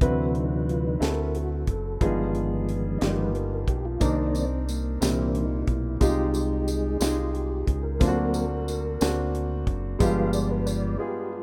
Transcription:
0.01 fingered electric bass D2, tonewheel organ C3 E3 F#3 C4 B4, upright piano D3 C4 E4 F#4 B4, kick, closed hi-hat
0.35 tonewheel organ D#4, closed hi-hat
0.69 tonewheel organ F4, closed hi-hat
0.87 tonewheel organ D#4
1.00 fingered electric bass D2, upright piano C4 E4 F#4 A4, snare, closed hi-hat
1.04 tonewheel organ A#4
1.34 tonewheel organ F#4, closed hi-hat
1.67 fingered electric bass F#1, tonewheel organ A4, kick, closed hi-hat
2.01 fingered electric bass G1, upright piano G2 B3 D#4 F4 G#4, tonewheel organ D#3 F3 G#3 B3, kick, closed hi-hat
2.34 closed hi-hat
2.68 closed hi-hat
2.98 fingered electric bass G1, tonewheel organ D#3 F3 G#3 D#5, upright piano A#3 D#4 F4 G4, snare, closed hi-hat
3.03 tonewheel organ B3 D5
3.07 upright piano B3
3.22 tonewheel organ B4
3.35 tonewheel organ A#4, closed hi-hat
3.54 tonewheel organ A#4
3.67 fingered electric bass B1, tonewheel organ G4, kick, closed hi-hat
3.85 tonewheel organ F4
4.00 fingered electric bass C2, upright piano C3 C4 D4 D#4 A#4, tonewheel organ D#3 A#3 D#4 D5, kick, closed hi-hat, tambourine
4.27 tonewheel organ D#4
4.34 tonewheel organ C4, closed hi-hat, tambourine
4.69 tonewheel organ A#3, closed hi-hat, tambourine
5.01 fingered electric bass C2, upright piano A#2 A#3 C4 E4 G4, tonewheel organ E3 A#3 C4 D4, snare, closed hi-hat, tambourine
5.35 tonewheel organ D#4, closed hi-hat
5.62 tonewheel organ D#4
5.67 fingered electric bass B1, tonewheel organ E4, kick, closed hi-hat
5.97 fingered electric bass C2, upright piano C3 G#3 D#4 F4, tonewheel organ E4, closed hi-hat
6.01 tonewheel organ G#3 D#4 F4 G4, upright piano G4, kick, tambourine
6.34 tonewheel organ G4, closed hi-hat, tambourine
6.62 tonewheel organ G4
6.68 tonewheel organ G#4, closed hi-hat, tambourine
7.00 fingered electric bass C2, upright piano G#3 D#4 F4 G4, tonewheel organ D#4, snare, closed hi-hat, tambourine
7.08 upright piano G#4
7.19 tonewheel organ F4
7.33 tonewheel organ G4, closed hi-hat
7.50 tonewheel organ G4
7.67 fingered electric bass C#2, tonewheel organ G#4, kick, closed hi-hat
7.83 tonewheel organ A#4
7.99 fingered electric bass D2, upright piano D3 A#3 C4 D4 F4, tonewheel organ F#3 A#3 C4 C5, kick, closed hi-hat, tambourine
8.08 upright piano F#4
8.17 tonewheel organ A#4
8.34 closed hi-hat, tambourine
8.68 closed hi-hat, tambourine
9.01 fingered electric bass D2, upright piano A#3 C4 D4 F#4, snare, closed hi-hat, tambourine
9.35 closed hi-hat
9.67 fingered electric bass F#1, kick, closed hi-hat
9.99 fingered electric bass G1, upright piano G2 G#3 B3 F4 G4, tonewheel organ F3 G#3 B3 F5, kick, closed hi-hat, tambourine
10.33 tonewheel organ D5, closed hi-hat, tambourine
10.51 tonewheel organ B4
10.66 tonewheel organ D5, closed hi-hat, tambourine
10.98 upright piano G#3 B3 F4 G#4, tonewheel organ G4
11.33 tonewheel organ F4

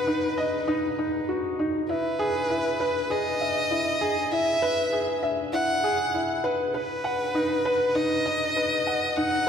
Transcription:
Already playing: felt piano D#4 B4 D#5 F#5, violin B4
0.07 felt piano D#4
0.38 felt piano D#5
0.68 felt piano D#4
0.99 felt piano D#4
1.29 felt piano F#4
1.59 felt piano D#4
1.89 felt piano E4, violin B4
2.19 felt piano G#4
2.50 felt piano E4
2.80 felt piano B4
3.10 felt piano G#4, violin D#5
3.41 felt piano E5
3.71 felt piano E4
4.01 felt piano G#4
4.31 felt piano E4, violin E5
4.62 felt piano B4
4.93 felt piano G#4
5.23 felt piano E5
5.53 felt piano E4, violin F#5
5.84 felt piano G#4
6.14 felt piano E4
6.44 felt piano B4
6.74 felt piano B4, violin B4
7.04 felt piano F#5
7.35 felt piano D#4
7.65 felt piano B4
7.95 felt piano D#4, violin D#5
8.26 felt piano D#5
8.56 felt piano B4
8.87 felt piano F#5
9.16 felt piano D#4, violin F#5

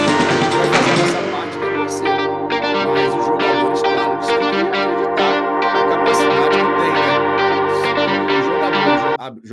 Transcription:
Already playing: analog synth bass G1, analog synth pad G3 F4 A4
0.07 string section D4 F4 G4 A#4, snare, ride, tambourine
0.19 snare, ride, tambourine, high conga
0.30 overdriven electric guitar G4, snare, ride, tambourine, high bongo
0.41 overdriven electric guitar G4, snare, ride
0.51 analog synth bass D2, string section D4 F4 G4 A#4, ride, tambourine
0.64 tambourine, high bongo
0.74 analog synth bass C2, overdriven electric guitar C4, snare, clap, ride, tambourine
0.80 snare, ride
0.86 overdriven electric guitar G3, snare, ride
0.91 snare, ride
0.96 analog synth bass D2, overdriven electric guitar F3, snare, ride, tambourine
1.08 analog synth bass D1, ride, tambourine, high bongo
1.18 analog synth bass G1, overdriven electric guitar G3, string section D4 F4 G4 A#4, analog synth pad G4 F5 A#5
1.63 overdriven electric guitar G3
1.75 overdriven electric guitar D4
2.07 overdriven electric guitar G4
2.19 overdriven electric guitar G4
2.52 overdriven electric guitar A#3
2.63 overdriven electric guitar D4
2.74 overdriven electric guitar G3
2.97 overdriven electric guitar G3
3.41 overdriven electric guitar G3
3.53 overdriven electric guitar D4
3.85 overdriven electric guitar G4
3.98 overdriven electric guitar G4
4.30 overdriven electric guitar A#3
4.42 overdriven electric guitar D4
4.52 overdriven electric guitar G3
4.74 overdriven electric guitar G3, string section D4 F4 G4 A#4, analog synth pad C6
5.19 overdriven electric guitar G3
5.31 overdriven electric guitar D4
5.63 overdriven electric guitar G4
5.75 overdriven electric guitar G4
6.08 overdriven electric guitar A#3
6.20 overdriven electric guitar D4
6.30 overdriven electric guitar G3
6.52 overdriven electric guitar G3
6.96 overdriven electric guitar G3
7.08 overdriven electric guitar D4
7.41 overdriven electric guitar G4
7.53 overdriven electric guitar G4
7.85 overdriven electric guitar A#3
7.97 overdriven electric guitar D4
8.07 overdriven electric guitar G3
8.30 analog synth bass G1, overdriven electric guitar G3, string section D4 F4 G4 A#4, analog synth pad G5 A#5
8.74 overdriven electric guitar G3
8.86 overdriven electric guitar D4

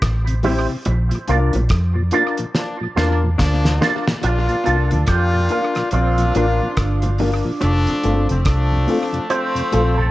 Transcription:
0.02 fingered electric bass A1, kick, cross-stick, closed hi-hat
0.27 tonewheel organ C3, closed hi-hat
0.43 tonewheel organ G3 C4 E4, grand piano C4 E4 G4, clean electric guitar E4 G4 C5, open hi-hat, low bongo
0.69 tonewheel organ C3
0.85 fingered electric bass A#1, closed hi-hat, high bongo
1.11 tonewheel organ A#2 F3, closed hi-hat
1.27 fingered electric bass C2, tonewheel organ A#3 D4 F4, grand piano D4 F4 A#4, clean electric guitar F4 A#4 D5, closed hi-hat
1.53 fingered electric bass A#1, tonewheel organ A#2 F3, closed hi-hat, high bongo
1.69 fingered electric bass F2, kick, cross-stick, closed hi-hat
1.95 tonewheel organ A#2 F3
2.11 tonewheel organ A#3 D4 F4, grand piano D4 F4 A#4, clean electric guitar F4 A#4 D5, closed hi-hat, high bongo
2.37 tonewheel organ A#2 F3, muted clean electric guitar stroke, closed hi-hat
2.54 horn section F3 A#3 D4, snare, high bongo
2.81 tonewheel organ A#2 F3
2.96 fingered electric bass E2, horn section F3 A#3 D4, tonewheel organ A#3 D4 F4, grand piano D4 F4 A#4, clean electric guitar F4 A#4 D5, snare, high bongo
3.23 tonewheel organ A#2 F3
3.38 fingered electric bass D2, horn section F3 A#3 D4, kick, snare
3.65 tonewheel organ A#2 F3, snare
3.81 tonewheel organ A#3 D4 F4, grand piano D4 F4 A#4, clean electric guitar F4 A#4 D5, snare, low bongo
4.07 tonewheel organ A#2 F3, snare
4.23 fingered electric bass A#1, horn section A#3 D4 F4, clean electric guitar F4, closed hi-hat, high bongo
4.49 tonewheel organ A#2 F3, closed hi-hat
4.65 fingered electric bass C2, tonewheel organ A#3 D4 F4, grand piano D4 F4 A#4, clean electric guitar A4, closed hi-hat
4.91 fingered electric bass D2, tonewheel organ A#2 F3, horn section F3 A#3 D4, closed hi-hat
5.07 fingered electric bass F2, horn section A#3 D4 F4, clean electric guitar G4, kick, cross-stick, closed hi-hat
5.34 tonewheel organ A#2 F3
5.49 tonewheel organ A#3 D4 F4, grand piano D4 F4 A#4, clean electric guitar F4, closed hi-hat, high bongo
5.75 tonewheel organ A#2 F3, cross-stick, closed hi-hat
5.91 fingered electric bass A#1, horn section A#3 D4 F4, clean electric guitar C4, closed hi-hat, high bongo
6.18 tonewheel organ A#2 F3, closed hi-hat
6.35 fingered electric bass A1, tonewheel organ A#3 D4 F4, grand piano D4 F4 A#4, clean electric guitar D4, closed hi-hat, high bongo
6.62 tonewheel organ A#2 F3
6.77 fingered electric bass G1, kick, cross-stick, closed hi-hat
7.02 tonewheel organ A#2 F3, closed hi-hat, high bongo
7.18 tonewheel organ A#3 D4 F4, grand piano D4 F4 A#4, open hi-hat, low bongo
7.45 tonewheel organ A#2 F3
7.61 fingered electric bass F1, horn section F3 A3 D4, closed hi-hat, high bongo
7.87 tonewheel organ F2 C3, closed hi-hat
8.03 fingered electric bass G1, tonewheel organ A3 C4 F4, grand piano C4 F4 A4, closed hi-hat
8.29 fingered electric bass F1, tonewheel organ F2 C3, horn section F3 A3 C4, closed hi-hat
8.45 fingered electric bass C2, horn section F3 A3 D4, kick, cross-stick, closed hi-hat
8.72 tonewheel organ F2 C3
8.87 tonewheel organ A3 C4 F4, grand piano C4 F4 A4, open hi-hat, high bongo
9.13 tonewheel organ F2 C3, closed hi-hat
9.30 horn section F3 A3 C4, clean electric guitar C5, closed hi-hat, high bongo
9.55 tonewheel organ F2 C3, closed hi-hat
9.72 fingered electric bass A#1, tonewheel organ A3 C4 F4, grand piano C4 F4 A4, closed hi-hat, high bongo
9.96 tonewheel organ F2 C3, clean electric guitar A4

